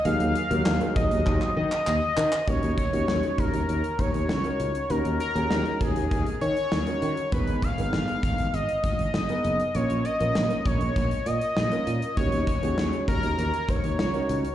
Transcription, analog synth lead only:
\new Staff \with { instrumentName = "Analog synth lead" } { \time 4/4 \key ees \minor \tempo 4 = 99 f''4. ees''4 ees''4. | des''8 des''4 bes'4 des''4. | bes'8 bes'4 aes'4 des''4. | ces''8 f''4. ees''8 ees''4. |
des''8 ees''4 des''4 ees''4. | des''8 des''4 bes'4 des''4. | }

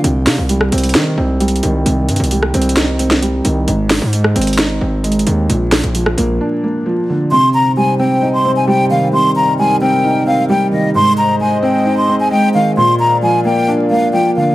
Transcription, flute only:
\new Staff \with { instrumentName = "Flute" } { \time 4/4 \key c \minor \tempo 4 = 132 r1 | r1 | r1 | r1 |
c'''8 bes''8 aes''8 g''8. c'''8 aes''16 g''8 f''8 | c'''8 bes''8 aes''8 g''4 f''8 g''8 ees''8 | c'''8 bes''8 aes''8 g''8. c'''8 aes''16 g''8 f''8 | c'''8 bes''8 aes''8 g''4 f''8 g''8 f''8 | }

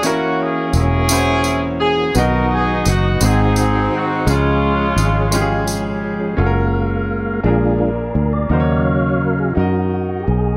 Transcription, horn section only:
\new Staff \with { instrumentName = "Horn section" } { \time 6/8 \key fis \major \tempo 4. = 57 << { fis'8 gis'8 gis'4. gis'8 | ais'8 gis'8 fis'8 gis'8 gis'8 fis'8 | eis'2 r4 | r2. |
r2. | } \\ { <ais cis'>4 <cis' e'>4. r8 | <dis' fis'>4. <bis dis'>4. | <gis cis'>2 r4 | r2. |
r2. | } >> }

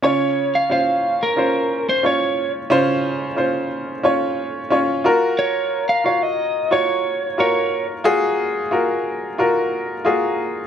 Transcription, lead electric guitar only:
\new Staff \with { instrumentName = "Lead electric guitar" } { \time 4/4 \key des \major \tempo 4 = 90 des''8. f''16 f''8. bes'4 c''16 des''8. r16 | r1 | des''8. f''16 f''16 ees''8. des''4 des''8. r16 | r1 | }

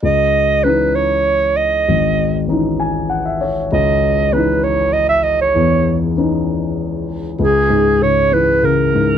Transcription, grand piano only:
<<
  \new Staff \with { instrumentName = "Grand piano" } { \time 3/4 \key cis \minor \tempo 4 = 98 r2. | r4. gis''8 fis''16 e''16 cis''8 | r2. | r2. |
r2. | }
  \new Staff \with { instrumentName = "Grand piano" } { \clef bass \time 3/4 \key cis \minor cis,4 <e cis' dis'>2 | gis,,4 <e cis' dis'>2 | cis,4 <e cis' dis'>2 | e,4 <e cis' dis'>2 |
cis,8 gis,8 cis8 e8 cis8 gis,8 | }
>>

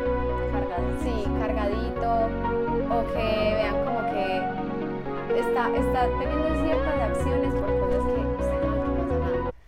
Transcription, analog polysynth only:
\new Staff \with { instrumentName = "Analog polysynth" } { \time 4/4 \key b \lydian \tempo 4 = 126 <b cis' fis' b'>8 <b cis' fis' b'>4 <b cis' fis' b'>4 <b cis' fis' b'>8. <b cis' fis' b'>8. | <ais cis' fis' ais'>8 <ais cis' fis' ais'>4 <ais cis' fis' ais'>4 <ais cis' fis' ais'>8. <ais cis' fis' cis''>8. | <ais cis' fis' ais'>8 <ais cis' fis' ais'>4 <ais cis' fis' ais'>4 <ais cis' fis' gis'>8. <ais cis' fis' ais'>8. | <b cis' fis' b'>8. <b cis' fis' b'>8. <b cis' fis' ais'>8. <b cis' fis' b'>4 <b cis' fis' b'>8. |
<b cis' fis' b'>8. <b cis' fis' b'>8. <b cis' fis' b'>8. <b cis' fis' b'>4 <b cis' fis' ais''>8. | }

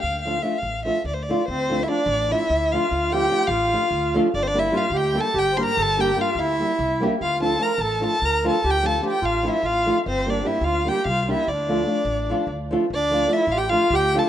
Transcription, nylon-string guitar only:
\new Staff \with { instrumentName = "Nylon-string guitar" } { \time 7/8 \key d \minor \tempo 4 = 147 r8 <f a d' f'>8 <f a d' f'>8 r8 <f a d' f'>8 r8 <f a d' f'>8 | r8 <f a d' f'>8 <f a d' f'>8 r8 <f a d' f'>8 r8 <f a d' f'>8 | r8 <f a d' f'>8 <f a d' f'>8 r8 <f a d' f'>8 r8 <f a d' f'>8 | r8 <g bes d' g'>8 <g bes d' g'>8 r8 <g bes d' g'>8 r8 <g bes d' g'>8 |
r8 <g bes d' g'>8 <g bes d' g'>8 r8 <g bes d' g'>8 r8 <g bes d' g'>8 | r8 <f a d' f'>8 <f a d' f'>8 r8 <f a d' f'>8 r8 <f a d' f'>8 | r8 <f a d' f'>8 <f a d' f'>8 r8 <f a d' f'>8 r8 <f a d' f'>8 | r8 <g bes d' g'>8 <g bes d' g'>8 r8 <g bes d' g'>8 r8 <g bes d' g'>8 |
r8 <f a d' f'>8 <f a d' f'>8 r8 <f a d' f'>8 r8 <f a d' f'>8 | r8 <f a d' f'>8 <f a d' f'>8 r8 <f a d' f'>8 r8 <f a d' f'>8 | }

